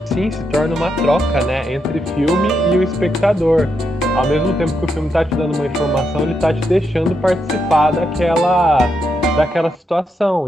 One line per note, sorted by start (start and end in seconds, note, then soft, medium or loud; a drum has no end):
0.11 1.13 G1 medium
0.11 0.32 D3 soft
0.11 0.32 A3 medium
0.11 0.32 C4 medium
0.11 0.31 F#4 medium
0.11 high bongo soft
0.11 low bongo medium
0.11 maracas soft
0.32 0.54 A3 soft
0.32 0.54 C4 medium
0.32 0.53 F#4 medium
0.32 high bongo soft
0.32 maracas medium
0.54 0.96 D3 medium
0.54 0.97 G3 medium
0.54 0.97 A#3 medium
0.54 0.98 D4 medium
0.54 0.97 G4 medium
0.54 high bongo medium
0.54 maracas medium
0.76 0.97 A#4 medium
0.76 maracas soft
0.97 1.40 D3 medium
0.97 1.40 G3 medium
0.97 1.40 A#3 medium
0.97 1.40 D4 medium
0.97 1.41 G4 medium
0.97 1.19 C5 medium
0.97 high bongo soft
0.97 maracas soft
1.19 1.80 D2 medium
1.19 1.60 D5 medium
1.19 high bongo soft
1.19 maracas medium
1.41 muted nylon-string guitar stroke medium
1.41 high bongo medium
1.41 maracas medium
1.63 high bongo soft
1.63 maracas soft
1.84 2.87 D2 medium
1.84 2.05 G3 soft
1.84 2.06 A#3 soft
1.84 2.05 D4 medium
1.84 2.05 G4 medium
1.84 high bongo soft
1.84 low bongo medium
1.84 maracas soft
2.06 2.27 G3 soft
2.06 2.28 A#3 medium
2.06 2.27 D4 medium
2.06 2.27 G4 medium
2.06 high bongo soft
2.06 maracas medium
2.28 2.70 D3 medium
2.28 2.71 A3 medium
2.28 2.71 C4 medium
2.28 2.71 F#4 medium
2.28 2.49 C5 medium
2.28 high bongo medium
2.28 maracas medium
2.49 2.71 D5 medium
2.49 maracas soft
2.71 3.13 D3 medium
2.71 3.14 A3 medium
2.71 3.14 C4 medium
2.71 3.14 F#4 medium
2.71 high bongo medium
2.71 maracas soft
2.93 3.34 A1 medium
2.93 high bongo soft
2.93 maracas medium
3.14 muted nylon-string guitar stroke medium
3.14 high bongo medium
3.14 maracas medium
3.36 3.57 A1 medium
3.36 high bongo soft
3.36 maracas soft
3.57 4.61 G1 medium
3.57 3.79 D3 medium
3.57 3.79 A3 medium
3.57 3.79 C4 medium
3.57 3.78 F#4 medium
3.57 high bongo soft
3.57 low bongo medium
3.57 maracas soft
3.79 4.01 A3 soft
3.79 4.01 C4 medium
3.79 4.00 F#4 medium
3.79 high bongo soft
3.79 maracas medium
4.02 4.44 D3 medium
4.02 4.44 G3 medium
4.02 4.45 A#3 medium
4.02 4.45 D4 medium
4.02 4.45 G4 medium
4.02 4.23 C5 medium
4.02 high bongo medium
4.02 maracas medium
4.23 4.45 D5 medium
4.23 maracas soft
4.45 4.88 D3 medium
4.45 4.88 G3 medium
4.45 4.88 A#3 medium
4.45 4.88 D4 medium
4.45 4.88 G4 medium
4.45 high bongo soft
4.45 maracas soft
4.67 5.28 D2 loud
4.67 high bongo soft
4.67 maracas medium
4.88 muted nylon-string guitar stroke medium
4.88 high bongo medium
4.88 maracas medium
5.10 high bongo soft
5.10 maracas soft
5.32 6.34 D2 medium
5.32 5.53 G3 medium
5.32 5.53 A#3 medium
5.32 5.52 D4 medium
5.32 5.51 G4 medium
5.32 high bongo soft
5.32 low bongo medium
5.32 maracas soft
5.52 5.74 G3 medium
5.52 5.75 A#3 medium
5.52 5.74 D4 medium
5.52 5.74 G4 medium
5.52 high bongo soft
5.52 maracas medium
5.74 6.17 D3 medium
5.74 6.17 A3 medium
5.74 6.18 C4 medium
5.74 6.18 F#4 medium
5.74 5.96 D5 medium
5.74 high bongo medium
5.74 maracas medium
5.97 6.18 F#5 medium
5.97 maracas soft
6.18 6.60 D3 medium
6.18 6.61 A3 medium
6.18 6.61 C4 medium
6.18 6.61 F#4 medium
6.18 high bongo medium
6.18 maracas soft
6.40 7.02 A1 medium
6.40 high bongo soft
6.40 maracas medium
6.61 muted nylon-string guitar stroke medium
6.61 high bongo medium
6.61 maracas medium
6.84 high bongo soft
6.84 maracas soft
7.05 8.09 G1 medium
7.05 7.26 D3 medium
7.05 7.27 A3 medium
7.05 7.27 C4 medium
7.05 7.26 F#4 medium
7.05 high bongo soft
7.05 low bongo medium
7.05 maracas soft
7.27 7.49 A3 soft
7.27 7.49 C4 medium
7.27 7.48 F#4 medium
7.27 high bongo soft
7.27 maracas medium
7.49 7.90 D3 medium
7.49 7.91 G3 medium
7.49 7.92 A#3 medium
7.49 7.92 D4 medium
7.49 7.92 G4 medium
7.49 7.71 G5 medium
7.49 high bongo medium
7.49 maracas medium
7.71 7.84 A5 medium
7.71 maracas soft
7.92 8.35 D3 medium
7.92 8.35 G3 medium
7.92 8.35 A#3 medium
7.92 8.35 D4 medium
7.92 8.36 G4 medium
7.92 high bongo medium
7.92 maracas soft
8.14 8.76 D2 loud
8.14 high bongo soft
8.14 maracas medium
8.36 8.77 A4 medium
8.36 muted nylon-string guitar stroke medium
8.36 high bongo medium
8.36 maracas medium
8.58 high bongo soft
8.58 maracas soft
8.79 9.20 D2 medium
8.79 9.01 G3 medium
8.79 9.01 A#3 soft
8.79 9.01 D4 medium
8.79 9.01 G4 medium
8.79 9.20 A#4 medium
8.79 high bongo soft
8.79 low bongo medium
8.79 maracas soft
9.01 9.23 G3 medium
9.01 9.23 A#3 medium
9.01 9.23 D4 medium
9.01 9.22 G4 medium
9.01 high bongo soft
9.01 maracas medium
9.23 9.39 D2 medium
9.23 9.38 A3 medium
9.23 9.38 C4 medium
9.23 9.38 D4 medium
9.23 9.37 C5 medium
9.23 9.37 D5 medium
9.23 9.37 F#5 medium
9.23 high bongo medium
9.23 maracas loud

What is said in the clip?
Sim, se torna uma troca, né, entre filme e o espectador. Ao mesmo tempo que o filme tá te dando uma informação, ele tá te deixando participar daquela daquela situação.